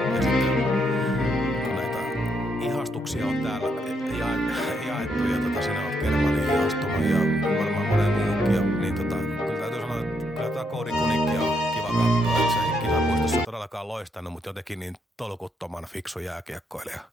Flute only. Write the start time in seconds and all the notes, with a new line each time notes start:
Already playing: A#5
0.20 A#5
1.17 A#5
1.66 A#5
2.14 A#5
3.63 A#5
4.60 A#5
5.56 G#5
6.51 G#5
7.45 G5
7.93 F5
8.41 D5
9.40 D#5
10.39 D#5
10.90 A#5
11.27 G#5
11.39 A#5
11.87 C6
12.24 A#5
12.73 G#5
12.84 G5
13.31 F5